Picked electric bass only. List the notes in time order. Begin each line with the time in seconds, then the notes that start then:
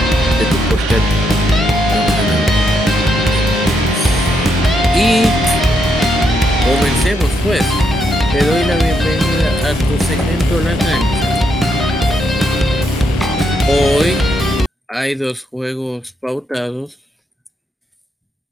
0.12 D#1
0.51 D#1
0.90 G#1
1.10 G#1
1.29 G#1
1.69 G#1
2.08 G#1
2.28 D#2
2.48 G#1
2.67 G#1
2.87 G#1
3.07 G#1
3.27 G#1
3.66 E1
4.05 F1
4.26 F1
4.45 F1
4.85 F1
5.24 F1
5.43 D#1
5.64 D#1
5.83 D#1
6.03 D#1
6.23 D#1
6.42 D#1
6.81 D#1
7.21 C1
7.41 C1
7.61 C1
7.80 C1
8.02 C1
8.21 C1
8.40 A#1
8.60 C1
8.80 C1
9.00 C1
9.21 C1
9.40 C1
9.61 C1
9.81 C1
10.01 F1
10.21 D#1
10.41 C1
10.61 C1
10.81 C1
11.01 C1
11.21 C1
11.41 C1
11.62 A#1
11.81 C1
12.02 C1
12.21 C1
12.41 C1
12.61 C1
12.81 C1
13.01 C1
13.20 D#1
13.40 F#1
13.60 C1
13.80 C1
13.99 C1
14.20 C1
14.39 C1
14.60 C1